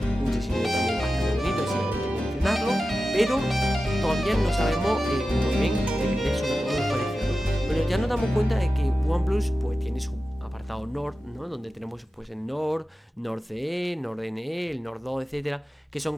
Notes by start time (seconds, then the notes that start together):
0.01 G1 C3 G3 A#3 D#4 G4
0.15 A#3 D#4 G4
0.26 C3 G3 A#3 D#4 G4
0.49 F2 F3 C4 D#4 G#4 C5
0.64 G5
0.75 F3 C4 D#4 G#4
0.88 F5
0.97 C2 F3 C4 D#4 G#4 D#5
1.11 C4 D#4 G#4
1.20 F3 C4 D#4 G#4
1.38 D5
1.45 G2 D3 F3 B3 D4 G4
1.58 G4
1.67 D3 F3 B3 D4 G4 B4
1.92 D2 D3 F3 B3 D4 G4
2.08 B3 D4 G4
2.16 D3 F3 B3 D4 F4 G4
2.40 D#2 D#3 G3 A#3 D4 G4 D#5
2.56 G5
2.67 D#3 G3 A#3 D4 G4 G5
2.80 F5
2.89 A#1 D#3 G3 A#3 D4 G4 D#5
3.03 A#3 D4 G4
3.13 D#3 G3 A#3 D4 G4
3.27 D5
3.37 C2 C3 G3 A#3 D#4 G4 C5
3.51 G5
3.61 C3 G3 A#3 D#4 G4
3.74 F5
3.85 G1 C3 G3 A#3 D#4 G4 D#5
3.99 A#3 D#4 G4
4.09 C3 G3 A#3 D#4 G4
4.23 D5
4.32 G1 D3 F3 B3 D4 G4 B4
4.49 F5
4.58 D3 F3 B3 D4 G4
4.72 D5
4.80 D2 D3 F3 B3 D4 G4 D5
4.94 B3 D4 G4 D5
5.05 D3 F3 B3 D4 G4
5.20 C5
5.28 C2 C3 G3 A#3 D#4 G4
5.42 A#4
5.52 C3 G3 A#3 D#4 G4
5.65 D#4
5.75 G1 C3 G3 A#3 D#4 G4
5.87 G4 A#4
5.91 A#3 D#4
5.98 C3 G3 A#3 D#4 C5
6.03 G4
6.16 A#4
6.25 D2 D3 F3 C4 D4 G#4
6.42 C5
6.50 D3 F3 C4 D4 G#4
6.62 C4 D4 G#4
6.67 D#5
6.73 G#1 D3 F3 C4 D4 G#4
6.78 F5
6.90 D5
6.97 D3 F3 C4 D4 G#4
7.15 C5
7.21 G1 C3 F3 C4 D4 G4
7.45 G1 C3 F3 C4 D4 G4
7.60 C4 D4 G4
7.69 G#1 C3 F3 C4 D4 G4
7.92 A#1 C3 F3 C4 D4 G4
8.16 C2 C3 G3 A#3 D#4 G4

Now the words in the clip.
un diseño también bastante bonito, eso hay que mencionarlo, pero todavía no sabemos eh, muy bien, depende sobre todo del precio, ¿no? Pero ya nos damos cuenta de que OnePlus pues tiene su apartado Nord, ¿no? Donde tenemos pues el Nord, Nord CE, Nord NE, el Nord 2, etcétera, que son